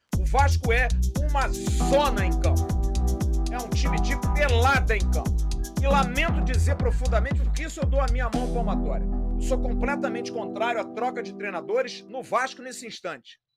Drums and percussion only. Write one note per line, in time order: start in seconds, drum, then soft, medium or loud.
0.13 kick loud
0.13 cabasa medium
0.26 cabasa soft
0.39 closed hi-hat medium
0.52 cabasa medium
0.64 kick loud
0.64 cabasa medium
0.77 cabasa soft
0.90 closed hi-hat medium
1.03 cabasa medium
1.15 kick loud
1.15 cabasa medium
1.29 cabasa soft
1.41 closed hi-hat medium
1.54 cabasa medium
1.66 kick loud
1.66 cabasa medium
1.80 cabasa soft
1.93 closed hi-hat medium
2.05 cabasa medium
2.17 kick loud
2.17 cabasa medium
2.32 cabasa soft
2.44 closed hi-hat medium
2.57 cabasa medium
2.70 kick loud
2.70 cabasa medium
2.83 cabasa soft
2.95 closed hi-hat medium
3.08 cabasa medium
3.21 kick loud
3.21 cabasa medium
3.33 cabasa soft
3.46 closed hi-hat medium
3.59 closed hi-hat soft
3.59 cabasa medium
3.72 kick loud
3.72 cabasa medium
3.85 cabasa soft
3.98 closed hi-hat medium
4.11 cabasa medium
4.23 kick loud
4.23 cabasa medium
4.36 cabasa soft
4.49 closed hi-hat medium
4.62 cabasa medium
4.75 kick loud
4.75 cabasa medium
4.87 cabasa soft
5.00 closed hi-hat medium
5.13 cabasa medium
5.25 kick loud
5.25 cabasa medium
5.38 cabasa soft
5.51 closed hi-hat medium
5.65 cabasa medium
5.76 kick loud
5.76 cabasa medium
5.91 cabasa soft
6.03 closed hi-hat medium
6.16 cabasa medium
6.28 kick loud
6.54 closed hi-hat medium
6.80 kick loud
7.05 closed hi-hat medium
7.31 kick loud
7.57 closed hi-hat medium
7.70 closed hi-hat soft
7.82 kick loud
8.08 closed hi-hat medium
8.34 snare loud
8.34 open hi-hat medium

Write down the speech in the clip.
O Vasco é uma zona em campo. É um time de pelada em campo. E lamento dizer profundamente, porque isso eu dou a minha mão palmatória. Eu sou completamente contrário à troca de treinadores no Vasco nesse instante.